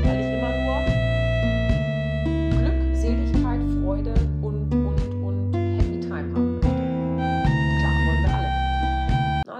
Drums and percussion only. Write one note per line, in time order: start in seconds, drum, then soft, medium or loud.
0.05 kick medium
0.87 kick medium
1.69 kick medium
2.51 kick medium
3.34 kick medium
4.16 kick medium
4.98 kick medium
5.80 kick medium
6.62 kick medium
7.45 kick medium
8.27 kick medium
9.09 kick medium